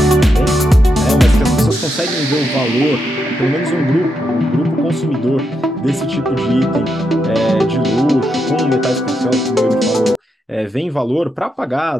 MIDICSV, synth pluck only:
0, 0, Header, 1, 2, 480
1, 0, Start_track
1, 0, Key_signature, 1, "minor"
1, 0, Tempo, 491803
1, 1660, Time_signature, 4, 2, 24, 8
1, 9909, End_track
2, 0, Start_track
2, 0, Title_t, "Synth pluck"
2, 0, Program_c, 0, 84
2, 106, Note_on_c, 0, 66, 88
2, 182, Note_off_c, 0, 66, 0
2, 220, Note_on_c, 0, 57, 64
2, 305, Note_off_c, 0, 57, 0
2, 346, Note_on_c, 0, 66, 92
2, 422, Note_off_c, 0, 66, 0
2, 459, Note_on_c, 0, 57, 60
2, 544, Note_off_c, 0, 57, 0
2, 586, Note_on_c, 0, 57, 62
2, 662, Note_off_c, 0, 57, 0
2, 699, Note_on_c, 0, 57, 67
2, 784, Note_off_c, 0, 57, 0
2, 826, Note_on_c, 0, 66, 93
2, 902, Note_off_c, 0, 66, 0
2, 939, Note_on_c, 0, 57, 65
2, 1024, Note_off_c, 0, 57, 0
2, 1066, Note_on_c, 0, 57, 66
2, 1142, Note_off_c, 0, 57, 0
2, 1179, Note_on_c, 0, 62, 92
2, 1264, Note_off_c, 0, 62, 0
2, 1307, Note_on_c, 0, 57, 62
2, 1382, Note_off_c, 0, 57, 0
2, 1420, Note_on_c, 0, 59, 87
2, 1505, Note_off_c, 0, 59, 0
2, 1547, Note_on_c, 0, 57, 63
2, 1622, Note_off_c, 0, 57, 0
2, 1660, Note_on_c, 0, 67, 96
2, 1745, Note_off_c, 0, 67, 0
2, 1787, Note_on_c, 0, 59, 57
2, 1862, Note_off_c, 0, 59, 0
2, 1900, Note_on_c, 0, 59, 59
2, 1985, Note_off_c, 0, 59, 0
2, 2027, Note_on_c, 0, 67, 84
2, 2103, Note_off_c, 0, 67, 0
2, 2140, Note_on_c, 0, 59, 59
2, 2225, Note_off_c, 0, 59, 0
2, 2267, Note_on_c, 0, 69, 84
2, 2342, Note_off_c, 0, 69, 0
2, 2380, Note_on_c, 0, 59, 59
2, 2465, Note_off_c, 0, 59, 0
2, 2507, Note_on_c, 0, 59, 55
2, 2582, Note_off_c, 0, 59, 0
2, 2621, Note_on_c, 0, 59, 60
2, 2705, Note_off_c, 0, 59, 0
2, 2748, Note_on_c, 0, 66, 86
2, 2823, Note_off_c, 0, 66, 0
2, 2860, Note_on_c, 0, 59, 61
2, 2945, Note_off_c, 0, 59, 0
2, 2987, Note_on_c, 0, 59, 59
2, 3062, Note_off_c, 0, 59, 0
2, 3100, Note_on_c, 0, 67, 85
2, 3185, Note_off_c, 0, 67, 0
2, 3228, Note_on_c, 0, 59, 56
2, 3303, Note_off_c, 0, 59, 0
2, 3340, Note_on_c, 0, 66, 83
2, 3425, Note_off_c, 0, 66, 0
2, 3468, Note_on_c, 0, 59, 60
2, 3543, Note_off_c, 0, 59, 0
2, 3580, Note_on_c, 0, 64, 97
2, 3665, Note_off_c, 0, 64, 0
2, 3707, Note_on_c, 0, 52, 58
2, 3783, Note_off_c, 0, 52, 0
2, 3821, Note_on_c, 0, 52, 60
2, 3905, Note_off_c, 0, 52, 0
2, 3948, Note_on_c, 0, 64, 84
2, 4023, Note_off_c, 0, 64, 0
2, 4060, Note_on_c, 0, 52, 59
2, 4145, Note_off_c, 0, 52, 0
2, 4187, Note_on_c, 0, 66, 90
2, 4262, Note_off_c, 0, 66, 0
2, 4299, Note_on_c, 0, 52, 60
2, 4384, Note_off_c, 0, 52, 0
2, 4427, Note_on_c, 0, 52, 57
2, 4502, Note_off_c, 0, 52, 0
2, 4540, Note_on_c, 0, 52, 59
2, 4624, Note_off_c, 0, 52, 0
2, 4667, Note_on_c, 0, 62, 93
2, 4742, Note_off_c, 0, 62, 0
2, 4780, Note_on_c, 0, 52, 60
2, 4864, Note_off_c, 0, 52, 0
2, 4907, Note_on_c, 0, 52, 63
2, 4982, Note_off_c, 0, 52, 0
2, 5020, Note_on_c, 0, 64, 87
2, 5105, Note_off_c, 0, 64, 0
2, 5147, Note_on_c, 0, 52, 60
2, 5222, Note_off_c, 0, 52, 0
2, 5260, Note_on_c, 0, 62, 84
2, 5345, Note_off_c, 0, 62, 0
2, 5387, Note_on_c, 0, 52, 59
2, 5462, Note_off_c, 0, 52, 0
2, 5500, Note_on_c, 0, 64, 96
2, 5585, Note_off_c, 0, 64, 0
2, 5627, Note_on_c, 0, 55, 60
2, 5702, Note_off_c, 0, 55, 0
2, 5740, Note_on_c, 0, 55, 60
2, 5825, Note_off_c, 0, 55, 0
2, 5867, Note_on_c, 0, 64, 85
2, 5942, Note_off_c, 0, 64, 0
2, 5980, Note_on_c, 0, 55, 61
2, 6065, Note_off_c, 0, 55, 0
2, 6106, Note_on_c, 0, 67, 90
2, 6182, Note_off_c, 0, 67, 0
2, 6220, Note_on_c, 0, 55, 61
2, 6304, Note_off_c, 0, 55, 0
2, 6346, Note_on_c, 0, 55, 57
2, 6422, Note_off_c, 0, 55, 0
2, 6459, Note_on_c, 0, 55, 62
2, 6544, Note_off_c, 0, 55, 0
2, 6586, Note_on_c, 0, 62, 89
2, 6662, Note_off_c, 0, 62, 0
2, 6699, Note_on_c, 0, 55, 63
2, 6784, Note_off_c, 0, 55, 0
2, 6827, Note_on_c, 0, 55, 62
2, 6902, Note_off_c, 0, 55, 0
2, 6940, Note_on_c, 0, 64, 87
2, 7025, Note_off_c, 0, 64, 0
2, 7067, Note_on_c, 0, 55, 57
2, 7142, Note_off_c, 0, 55, 0
2, 7180, Note_on_c, 0, 62, 88
2, 7265, Note_off_c, 0, 62, 0
2, 7308, Note_on_c, 0, 55, 61
2, 7383, Note_off_c, 0, 55, 0
2, 7420, Note_on_c, 0, 67, 93
2, 7505, Note_off_c, 0, 67, 0
2, 7548, Note_on_c, 0, 60, 59
2, 7623, Note_off_c, 0, 60, 0
2, 7661, Note_on_c, 0, 60, 63
2, 7745, Note_off_c, 0, 60, 0
2, 7788, Note_on_c, 0, 67, 81
2, 7863, Note_off_c, 0, 67, 0
2, 7900, Note_on_c, 0, 60, 61
2, 7985, Note_off_c, 0, 60, 0
2, 8027, Note_on_c, 0, 69, 86
2, 8102, Note_off_c, 0, 69, 0
2, 8141, Note_on_c, 0, 60, 59
2, 8225, Note_off_c, 0, 60, 0
2, 8268, Note_on_c, 0, 60, 59
2, 8343, Note_off_c, 0, 60, 0
2, 8381, Note_on_c, 0, 60, 59
2, 8465, Note_off_c, 0, 60, 0
2, 8507, Note_on_c, 0, 67, 93
2, 8582, Note_off_c, 0, 67, 0
2, 8621, Note_on_c, 0, 60, 62
2, 8705, Note_off_c, 0, 60, 0
2, 8747, Note_on_c, 0, 60, 63
2, 8822, Note_off_c, 0, 60, 0
2, 8861, Note_on_c, 0, 62, 85
2, 8945, Note_off_c, 0, 62, 0
2, 8987, Note_on_c, 0, 60, 58
2, 9063, Note_off_c, 0, 60, 0
2, 9100, Note_on_c, 0, 60, 85
2, 9185, Note_off_c, 0, 60, 0
2, 9228, Note_on_c, 0, 60, 60
2, 9303, Note_off_c, 0, 60, 0
2, 9340, Note_on_c, 0, 69, 99
2, 9425, Note_off_c, 0, 69, 0
2, 9467, Note_on_c, 0, 57, 59
2, 9543, Note_off_c, 0, 57, 0
2, 9580, Note_on_c, 0, 57, 60
2, 9665, Note_off_c, 0, 57, 0
2, 9707, Note_on_c, 0, 69, 84
2, 9782, Note_off_c, 0, 69, 0
2, 9820, Note_on_c, 0, 57, 60
2, 9905, Note_off_c, 0, 57, 0
2, 9909, End_track
0, 0, End_of_file